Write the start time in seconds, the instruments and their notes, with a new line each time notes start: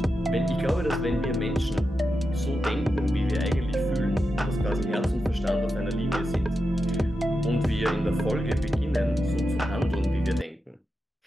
Already playing: ambient pad F3 E4
0.04 808-style bass D1, ambient pad D3 C4, kick, closed hi-hat
0.26 synth pluck E5, closed hi-hat
0.48 closed hi-hat
0.69 808-style bass D1, kick, open hi-hat
0.91 clap, closed hi-hat
1.13 808-style bass D1
1.24 cross-stick
1.34 closed hi-hat
1.56 808-style bass F1, kick, closed hi-hat
1.62 closed hi-hat
1.67 closed hi-hat
1.72 closed hi-hat
1.78 808-style bass C2, ambient pad C3 E3 B3 D4, kick, closed hi-hat
1.99 synth pluck D5, closed hi-hat
2.22 closed hi-hat
2.43 closed hi-hat
2.65 clap, closed hi-hat
2.86 808-style bass C2, kick
2.98 cross-stick
3.08 closed hi-hat
3.30 closed hi-hat
3.35 closed hi-hat
3.41 closed hi-hat
3.46 closed hi-hat
3.51 808-style bass G1, ambient pad G3 A3 F4, kick, closed hi-hat
3.73 synth pluck C5, closed hi-hat
3.95 closed hi-hat
4.17 808-style bass G1, kick, open hi-hat
4.39 clap, closed hi-hat
4.61 808-style bass G1
4.72 cross-stick
4.82 closed hi-hat
4.93 cross-stick
5.04 808-style bass G1, kick, closed hi-hat
5.25 808-style bass F1, ambient pad F3 E4, kick, closed hi-hat
5.47 synth pluck D5, closed hi-hat
5.69 closed hi-hat
5.91 closed hi-hat
6.13 clap, closed hi-hat
6.34 808-style bass F1, kick
6.46 cross-stick
6.56 closed hi-hat
6.78 closed hi-hat
6.83 closed hi-hat
6.89 closed hi-hat
6.94 closed hi-hat
6.99 808-style bass D1, ambient pad D3 C4, kick, closed hi-hat
7.21 synth pluck E5, closed hi-hat
7.43 closed hi-hat
7.65 808-style bass D1, kick, open hi-hat
7.87 clap, closed hi-hat
8.08 808-style bass D1
8.20 cross-stick
8.30 closed hi-hat
8.52 808-style bass F1, kick, closed hi-hat
8.57 closed hi-hat
8.62 closed hi-hat
8.68 closed hi-hat
8.73 808-style bass C2, ambient pad C3 E3 B3 D4, kick, closed hi-hat
8.95 synth pluck D5, closed hi-hat
9.17 closed hi-hat
9.39 closed hi-hat
9.60 clap, closed hi-hat
9.82 808-style bass C2, kick
9.94 cross-stick
10.04 closed hi-hat
10.26 closed hi-hat
10.31 closed hi-hat
10.37 closed hi-hat